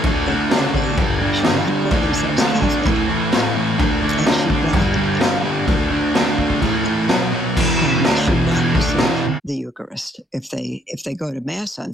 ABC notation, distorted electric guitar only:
X:1
M:4/4
L:1/8
Q:1/4=127
K:Dlyd
V:1 name="Distorted electric guitar" clef=bass
[D,A,D] [D,A,D] [D,A,D] [D,A,D] [=G,,D,=G,] [G,,D,G,] [G,,D,G,] [G,,D,G,] | [D,A,D] [D,A,D] [D,A,D] [D,A,D] [A,,E,A,] [A,,E,A,] [A,,E,A,] [A,,E,A,] | [D,A,D] [D,A,D] [D,A,D] [D,A,D] [=G,,D,=G,] [G,,D,G,] [G,,D,G,] [G,,D,G,] | [D,A,D] [D,A,D] [D,A,D] [D,A,D] [A,,E,A,] [A,,E,A,] [B,,F,B,] [B,,F,B,] |
[E,,B,,E,]2 [D,A,D] [E,,B,,E,]2 [D,A,D] [E,,B,,E,] z |]